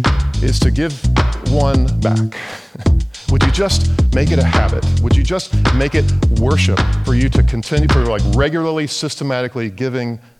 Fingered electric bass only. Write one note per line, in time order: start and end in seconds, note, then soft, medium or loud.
0.06 0.27 C#2 medium
0.34 0.55 G#1 medium
0.62 0.73 A1 loud
1.04 1.26 B1 loud
1.46 1.68 A1 loud
1.88 1.99 A1 loud
2.02 2.24 A2 loud
2.86 2.97 E1 loud
3.28 3.50 F#1 medium
3.70 3.92 E1 loud
4.12 4.23 E1 loud
4.26 4.48 E2 loud
4.54 4.76 E1 loud
4.83 5.04 F1 loud
5.11 5.21 F#1 loud
5.53 5.74 G#1 loud
5.95 6.16 F#1 loud
6.37 6.47 F#1 loud
6.51 6.72 F#2 loud
6.79 7.00 G#1 loud
7.07 7.28 A#1 loud
7.35 7.46 B1 loud
7.77 7.98 C#2 medium
8.19 8.41 B1 loud